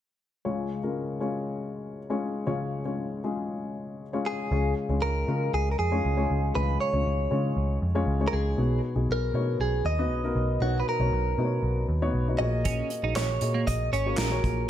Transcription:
0.45 C#2 C#3 G#3 C#4 F4 C#5
0.83 G#3 C#4 F4 A#4
1.20 G#3 C#4 F4 C#5
2.10 G#3 C#4 F4 C#5
2.46 C#2 C#3 G#3 C#4 F4 C#5
2.85 G#3 C#4 F4 C#5
3.24 G#3 C#4 F4 G#4
4.13 G#3 C#4 F4 C#5
4.26 G#4
4.51 C#2 C#3 G#3 C#4 F4 C#5
4.89 C#2 G#3 C#4 F4 C#5
5.02 C#2 A#4
5.27 C#3 G#3 C#4 F4 A#4
5.54 C#2 G#4
5.71 A#4
5.79 F2 G#4
5.92 G#3 C#4 F4 C#5
6.05 C#2
6.17 G#3 C#4 F4 C#5
6.30 C#2
6.55 C#2 C#3 G#3 C#4 F4 G#4 B4
6.80 C#5
6.93 C#2 G#3 C#4 F4 C#5
7.06 C#2
7.30 C#3 G#3 C#4 F4 C#5
7.57 C#2
7.82 F2
7.95 G#3 C#4 F4 C#5
8.06 C#2
8.20 G#3 C#4 F4 C#5
8.28 A#4
8.33 C#2 G#4
8.57 B1 B2 B3 D#4 F#4 C#5
8.95 B1 B3 D#4 F#4 G#4
9.09 B1 A#4
9.34 B2 B3 D#4 F#4 C#5
9.60 B1 G#4
9.85 D#2 D#5
9.99 B3 D#4 F#4 D#5
10.10 B1
10.24 B3 D#4 F#4 A#4
10.36 B1
10.61 B1 B2 B3 D#4 F#4 C#5
10.80 B4
10.89 A#4
11.00 B1 B3 D#4 F#4 C#5
11.12 B1
11.38 B2 B3 D#4 F#4 B4
11.45 C#5
11.63 B1
11.89 D#2
12.02 B3 D#4 F#4 C#5
12.13 B1
12.28 B3 D#4 F#4 C#5
12.39 A#1 A#2 A#3 F#4 G#4 C#5 D#5
12.65 C#4, kick, closed hi-hat
12.90 closed hi-hat
13.03 A#1 A#3 D#4 F#4 G#4 D#5
13.16 A#1 C#4 C#5, snare, clap, closed hi-hat
13.41 A#2 A#3 F#4 G#4 D#5, closed hi-hat
13.54 A#3
13.67 A#1 D#5, kick, closed hi-hat
13.92 G#1 C#4 C#5, closed hi-hat
14.06 A#3 F#4 G#4 C#5
14.18 A#1 A#4, snare, clap, closed hi-hat
14.31 A#3 F#4 G#4 C#5
14.44 A#1 A#2, kick, closed hi-hat

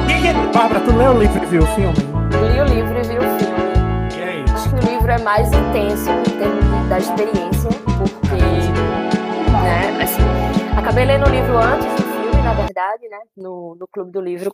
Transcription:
Already playing: B1 A3 D4 E4 F#4 C#5 F#5
0.17 muted clean electric guitar stroke, closed hi-hat
0.34 A3 D4 E4 F#4 G#4 A4
0.53 A4 A5, muted clean electric guitar stroke, snare, closed hi-hat
0.70 A3 C#4 E4 F#4 C#5, muted clean electric guitar stroke, muted fingered electric bass stroke
0.77 D4
0.88 A1 D4 E4 F#4 A4 F#5, kick, closed hi-hat
1.06 muted clean electric guitar stroke
1.24 D4 E4 A4, kick, closed hi-hat
1.42 muted clean electric guitar stroke
1.60 D4 E4 A4 E5, muted fingered electric bass stroke, kick, closed hi-hat
1.78 B1, muted clean electric guitar stroke
1.95 muted clean electric guitar stroke, muted fingered electric bass stroke, snare, closed hi-hat
2.14 A1 D4 E4 B4
2.30 F#1 G#3 E4 F#4 G#4 C#5, muted clean electric guitar stroke, closed hi-hat
2.37 A3
2.49 muted clean electric guitar stroke, kick
2.67 A3 E4 G#4, kick, closed hi-hat
3.03 muted clean electric guitar stroke, closed hi-hat
3.20 A3 E4 F#4 G#4 C#5
3.38 A3 E4 G#4, snare, closed hi-hat
3.56 A3 E4 F#4 G#4 C#5, muted clean electric guitar stroke, muted fingered electric bass stroke, snare
3.74 A1 A3 E4 G#4, kick, closed hi-hat
3.92 muted clean electric guitar stroke
4.10 muted clean electric guitar stroke, closed hi-hat
4.28 muted clean electric guitar stroke
4.45 A3 E4 A4, muted fingered electric bass stroke, kick, closed hi-hat
4.64 G#1, muted clean electric guitar stroke
4.81 A3 E4 A4, snare, closed hi-hat
5.01 A1, kick
5.17 muted clean electric guitar stroke, closed hi-hat
5.35 C2 A3 E4 G#4
5.52 C#2 A3 B3 D4 F4 G#4 A4 B4, kick, closed hi-hat
5.89 muted clean electric guitar stroke, closed hi-hat
6.06 A3 B3 D4 F4 G#4 A4 B4
6.25 muted clean electric guitar stroke, snare, closed hi-hat
6.42 A3 D4 F4 G#4 C#5, muted clean electric guitar stroke, muted fingered electric bass stroke
6.61 B1 B3 F4 A4, kick, open hi-hat
6.79 muted clean electric guitar stroke
6.97 B3 F4 A4, snare
7.15 muted clean electric guitar stroke, snare
7.32 B3 F4 A4, muted fingered electric bass stroke, snare
7.50 C#2, muted clean electric guitar stroke, snare
7.69 muted clean electric guitar stroke, muted fingered electric bass stroke, snare
7.86 B1 B3 F4 B4, snare
8.05 muted clean electric guitar stroke, snare
8.23 F1, muted clean electric guitar stroke, snare
8.39 F#1 F#3 A3 C#4 E4 F#4 G#4 A4 C#5 F#5 G#5, kick, closed hi-hat
8.75 A3 E4 F#4 G#4 B4, closed hi-hat
8.94 A3 E4 G#4, muted fingered electric bass stroke
9.11 muted clean electric guitar stroke, snare, closed hi-hat
9.29 A3 E4 G#4, snare
9.47 G#1, muted clean electric guitar stroke, kick, closed hi-hat
9.65 muted clean electric guitar stroke
9.83 A3 E4 G#4, closed hi-hat
10.02 muted fingered electric bass stroke
10.18 B1 A3 E4 F#4 G#4 C5, muted clean electric guitar stroke, kick, closed hi-hat
10.27 C#5
10.36 A3 E4 G#4
10.53 muted clean electric guitar stroke, snare, closed hi-hat
10.72 A3 E4 G#4, kick
10.90 G#1, muted clean electric guitar stroke, closed hi-hat
11.07 muted clean electric guitar stroke
11.24 A1 A3 B3 E4 G4 A4 C#5 A5, kick, closed hi-hat
11.61 B3 E4 G4 A4 C#5, muted clean electric guitar stroke, closed hi-hat
11.79 E4 G4 C#5, muted fingered electric bass stroke
11.97 muted clean electric guitar stroke, snare, closed hi-hat
12.15 E4 G4 C#5
12.32 B1, muted clean electric guitar stroke, kick, closed hi-hat
12.51 muted clean electric guitar stroke

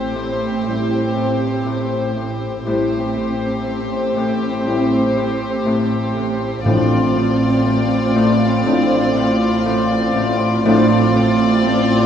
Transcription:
Already playing: A1 A2 A3 C4 G4 C5 G6
0.15 A2
0.65 A2 G3 C4 E4
1.16 A2
1.66 A2
2.17 A2
2.65 A1 A2 G3 C4 E4 G4 C5
3.16 A2
3.67 A3
4.16 A2
4.65 A2 G3 C4 E4
5.17 A2
5.66 A2
6.16 A2
6.65 A1 A2 F3 C4 D4 F4 D5
7.16 A2
7.66 A3
8.16 A2
8.66 A2 F3 C4 D4
9.15 A2
9.66 A2
10.16 A2
10.65 A1 A2 F3 C4 D4 F4 D5
11.16 A2
11.66 A3

